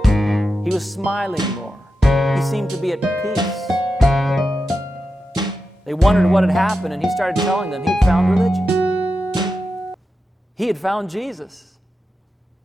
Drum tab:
HH |x-x-x-|x-x-x-|x-x-x-|x-x-x-|
SD |----o-|----o-|----o-|----o-|
BD |o-----|o-----|o-----|o-----|

HH |x-x-x-|
SD |----o-|
BD |o-----|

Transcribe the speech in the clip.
he was smiling more, he seemed to be at peace. They wondered what had happened, and he started telling them he'd found religion. He had found Jesus.